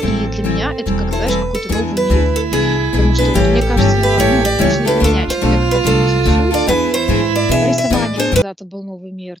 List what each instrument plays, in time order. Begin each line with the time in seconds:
0.00 upright bass A1, steel-string acoustic guitar E3 G3 C4 E4 A4, violin C4
0.44 steel-string acoustic guitar E3 G3 C4 E4 A4
0.86 upright bass E1, steel-string acoustic guitar E3 G3 C4 E4 A4
1.11 steel-string acoustic guitar C4 E4 A4 C5
1.27 steel-string acoustic guitar E3 G3 C4 E4 A4 B4
1.55 steel-string acoustic guitar A4
1.69 upright bass E2, steel-string acoustic guitar E3 B3 D4 G#4, violin E4
1.97 steel-string acoustic guitar B4
2.10 upright bass D2, steel-string acoustic guitar E3 B3 D4 G#4
2.36 steel-string acoustic guitar A4
2.52 upright bass C2, steel-string acoustic guitar E3 B3 D4 G#4
2.93 upright bass B1, steel-string acoustic guitar E3 B3 D4 G#4
3.18 steel-string acoustic guitar B3 D4 G#4 B4
3.34 upright bass A1, steel-string acoustic guitar E3 G3 C#4 E4 G4 A4, violin G4
3.61 steel-string acoustic guitar A4
3.76 upright bass G1, steel-string acoustic guitar E3 G3 C#4 E4 A4
4.03 steel-string acoustic guitar B4
4.18 upright bass A1, steel-string acoustic guitar E3 G3 C#4 E4 A4 C#5
4.45 steel-string acoustic guitar D5
4.59 upright bass C#2, steel-string acoustic guitar E3 G3 C#4 E4 A4 C#5
4.85 steel-string acoustic guitar C#4 E4 A4 B4
4.96 steel-string acoustic guitar D3 A3, violin G4
5.01 upright bass D2, steel-string acoustic guitar D4 F4 A4, violin F4
5.27 steel-string acoustic guitar C5, muted upright bass stroke
5.41 upright bass B1, steel-string acoustic guitar D3 A3 D4 F4 A4
5.71 steel-string acoustic guitar B4
5.84 upright bass C2, steel-string acoustic guitar D3 A3 D4 F4 A4
6.25 upright bass D2, steel-string acoustic guitar D3 A3 D4 F4 A4
6.51 steel-string acoustic guitar D4 F4 A4 D5
6.66 upright bass E2, steel-string acoustic guitar E3 B3 D4 G#4 B4, violin E4
6.94 steel-string acoustic guitar C5
7.08 upright bass G#2, steel-string acoustic guitar E3 B3 D4 G#4
7.36 steel-string acoustic guitar D5
7.49 upright bass B2, steel-string acoustic guitar E3 B3 D4 G#4 E5
7.78 steel-string acoustic guitar E5
7.90 upright bass A2, steel-string acoustic guitar E3 B3 D4 G#4 D5
8.16 steel-string acoustic guitar B3 D4 G#4 C5
8.31 upright bass G2, steel-string acoustic guitar D3 F3 B3 D4 G4, violin G4
8.36 steel-string acoustic guitar B4